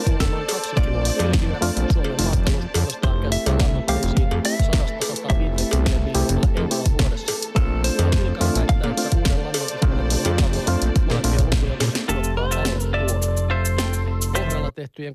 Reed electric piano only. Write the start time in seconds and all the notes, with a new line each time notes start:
0.76 A3 C4 D4 F4
1.61 A3 C4 D4 F4
2.18 A3 C4 D4 F4
3.02 A3 C4 E4 G4
3.88 E3 A3 C4 G4
4.44 A3 C4 E4 G4
5.29 A3 C4 E4 G4
6.14 A3 C4 E4 G4
6.71 A3 C4 E4 G4
7.55 A3 C4 D4 F4
8.40 A3 C4 D4 F4
8.97 A3 C4 D4 F4
9.81 A3 C4 D4 F4
10.67 A3 C4 D4 F4
11.24 A3 C4 D4 F4
12.08 A3 C4 G4